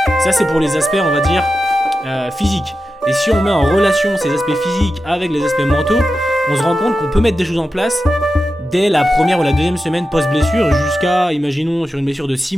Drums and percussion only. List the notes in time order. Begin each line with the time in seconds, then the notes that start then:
0.07 tombak dum
0.22 tombak ka
0.36 tombak ka
0.51 tombak ka
0.66 tombak ka
1.11 tombak ka
1.25 tombak dum
1.41 tombak ka
1.56 tombak ka
1.71 tombak ka
1.85 tombak tek
2.15 tombak tek
2.29 tombak ka
2.44 tombak dum
2.59 tombak ka
2.73 tombak ka
2.88 tombak ka
3.32 tombak dum
3.62 tombak dum
3.77 tombak ka
3.92 tombak ka
4.07 tombak ka
4.21 tombak tek
4.51 tombak tek
4.81 tombak dum
4.96 tombak ka
5.25 tombak ka
5.70 tombak dum
5.99 tombak dum
6.14 tombak ka
6.28 tombak ka
6.44 tombak ka
6.59 tombak tek
6.88 tombak tek
7.17 tombak dum
7.32 tombak ka
7.47 tombak ka
7.62 tombak ka
8.05 tombak dum
8.35 tombak dum
8.50 tombak ka
8.65 tombak ka
8.79 tombak ka
8.94 tombak tek
9.23 tombak tek
9.53 tombak dum
9.68 tombak ka
9.82 tombak ka
9.97 tombak ka
10.12 tombak ka
10.42 tombak dum
10.57 tombak ka
10.71 tombak dum
10.86 tombak ka
11.01 tombak ka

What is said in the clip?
Ça, c'est pour les aspects, on va dire, physiques. Et si on met en relation ces aspects physiques avec les aspects mentaux, on se rend compte qu'on peut mettre des choses en place dès la première ou la deuxième semaine post-blessure jusqu'à, imaginons, sur une blessure de 6